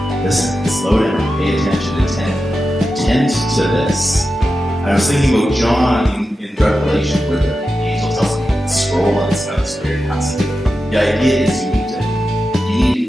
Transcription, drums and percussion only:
0.11 ride loud
0.38 snare soft
0.38 ride medium
0.65 snare loud
0.65 ride loud
0.65 tambourine loud
0.92 kick medium
0.92 ride medium
1.19 ride loud
1.45 ride medium
1.72 snare loud
1.72 ride loud
1.72 tambourine medium
2.00 kick loud
2.00 ride medium
2.26 crash loud
2.53 snare soft
2.53 ride medium
2.80 snare loud
2.80 ride loud
2.80 tambourine medium
3.06 kick medium
3.06 ride medium
3.34 ride loud
3.61 ride medium
3.89 snare loud
3.89 ride loud
3.89 tambourine medium
4.15 kick medium
4.15 ride medium
4.42 kick loud
4.42 ride loud
4.69 ride medium
4.97 snare loud
4.97 ride medium
4.97 tambourine loud
5.24 kick medium
5.24 ride medium
5.52 ride loud
5.79 ride medium
6.05 kick loud
6.05 crash loud
6.60 kick loud
6.60 ride loud
6.88 ride medium
7.14 snare loud
7.14 ride loud
7.14 tambourine loud
7.41 kick medium
7.41 ride medium
7.68 ride loud
7.95 ride medium
8.22 snare loud
8.22 ride loud
8.22 tambourine loud
8.49 kick loud
8.49 ride medium
8.76 ride loud
9.05 snare soft
9.05 ride medium
9.31 snare loud
9.31 ride loud
9.31 tambourine loud
9.58 kick medium
9.58 ride medium
9.85 ride loud
10.12 ride medium
10.38 snare loud
10.38 ride loud
10.38 tambourine loud
10.66 kick loud
10.66 ride medium
10.93 crash loud
11.21 snare soft
11.21 ride medium
11.46 snare loud
11.46 ride loud
11.46 tambourine loud
11.73 kick medium
11.73 ride medium
12.01 ride loud
12.27 ride medium
12.54 snare loud
12.54 ride loud
12.54 tambourine loud
12.82 kick medium
12.82 ride medium

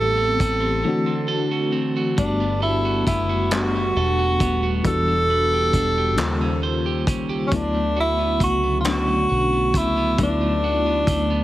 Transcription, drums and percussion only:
0.40 kick medium
0.40 closed hi-hat medium
2.18 kick loud
2.18 closed hi-hat medium
3.07 kick medium
3.07 closed hi-hat medium
3.51 clap loud
3.51 closed hi-hat medium
4.40 kick loud
4.40 closed hi-hat medium
4.85 kick loud
4.85 closed hi-hat medium
5.73 kick medium
5.73 closed hi-hat medium
6.17 clap loud
6.17 closed hi-hat medium
7.07 kick loud
7.07 closed hi-hat medium
7.52 kick loud
7.52 closed hi-hat medium
8.40 kick medium
8.40 closed hi-hat medium
8.84 clap loud
8.84 closed hi-hat medium
9.74 kick loud
9.74 closed hi-hat medium
10.18 kick loud
10.18 closed hi-hat medium
11.07 kick medium
11.07 closed hi-hat medium

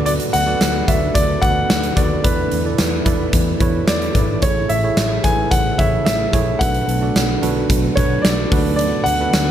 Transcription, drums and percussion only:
0.06 closed hi-hat medium
0.20 closed hi-hat medium
0.34 closed hi-hat medium
0.61 snare loud
0.61 closed hi-hat medium
0.88 kick medium
0.88 closed hi-hat medium
1.15 kick medium
1.15 closed hi-hat medium
1.42 kick medium
1.42 closed hi-hat medium
1.70 snare loud
1.70 closed hi-hat medium
1.83 closed hi-hat medium
1.97 kick medium
1.97 closed hi-hat medium
2.24 kick loud
2.24 closed hi-hat medium
2.51 closed hi-hat medium
2.78 snare loud
2.78 closed hi-hat medium
3.06 kick medium
3.06 closed hi-hat medium
3.33 kick medium
3.33 closed hi-hat medium
3.60 kick medium
3.60 closed hi-hat medium
3.88 snare loud
3.88 closed hi-hat medium
4.02 closed hi-hat medium
4.15 kick medium
4.15 closed hi-hat medium
4.42 kick loud
4.42 closed hi-hat medium
4.70 closed hi-hat medium
4.97 snare loud
4.97 closed hi-hat medium
5.24 kick medium
5.24 closed hi-hat medium
5.51 kick medium
5.51 closed hi-hat medium
5.79 kick medium
5.79 closed hi-hat medium
6.06 snare loud
6.06 closed hi-hat medium
6.33 kick medium
6.33 closed hi-hat medium
6.61 kick loud
6.61 closed hi-hat medium
6.74 closed hi-hat medium
6.89 closed hi-hat medium
7.16 snare loud
7.16 closed hi-hat medium
7.43 closed hi-hat medium
7.70 kick medium
7.70 closed hi-hat medium
7.97 kick medium
7.97 closed hi-hat medium
8.25 snare loud
8.25 closed hi-hat medium
8.52 kick loud
8.52 open hi-hat medium
8.79 closed hi-hat medium
9.06 closed hi-hat medium
9.33 snare loud
9.33 closed hi-hat medium

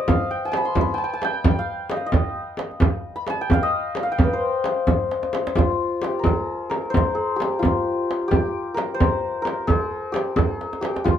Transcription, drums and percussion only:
0.08 frame drum medium
0.08 tombak dum medium
0.53 tombak tek medium
0.53 frame drum medium
0.75 frame drum medium
0.75 tombak dum medium
1.22 tombak tek medium
1.22 frame drum medium
1.34 tombak ka soft
1.44 frame drum loud
1.44 tombak dum medium
1.90 tombak tek medium
1.90 frame drum medium
2.12 frame drum medium
2.12 tombak dum loud
2.57 tombak tek medium
2.57 frame drum medium
2.71 tombak ka soft
2.80 frame drum medium
2.80 tombak dum loud
3.27 tombak tek medium
3.27 frame drum medium
3.50 frame drum medium
3.50 tombak dum medium
3.95 tombak tek medium
3.95 frame drum medium
4.09 tombak ka soft
4.18 frame drum medium
4.18 tombak dum medium
4.64 tombak tek medium
4.64 frame drum medium
4.87 frame drum medium
4.87 tombak dum medium
5.11 tombak tek medium
5.23 tombak ka medium
5.33 tombak tek medium
5.33 frame drum medium
5.47 tombak ka medium
5.55 frame drum medium
5.55 tombak dum medium
6.02 tombak tek medium
6.02 frame drum medium
6.24 frame drum medium
6.24 tombak dum medium
6.71 frame drum medium
6.85 tombak ka soft
6.94 frame drum medium
6.94 tombak dum medium
7.40 tombak tek medium
7.40 frame drum medium
7.63 frame drum medium
7.63 tombak dum medium
8.11 tombak tek medium
8.22 tombak ka soft
8.31 frame drum medium
8.31 tombak dum medium
8.77 tombak tek medium
8.77 frame drum medium
9.00 frame drum medium
9.00 tombak dum medium
9.45 tombak tek medium
9.45 frame drum medium
9.59 tombak ka soft
9.68 frame drum medium
9.68 tombak dum medium
10.14 tombak tek medium
10.14 frame drum medium
10.36 frame drum medium
10.36 tombak dum medium
10.61 tombak tek soft
10.73 tombak ka medium
10.83 tombak tek medium
10.83 frame drum medium
10.96 tombak ka medium
11.05 frame drum medium
11.05 tombak dum medium

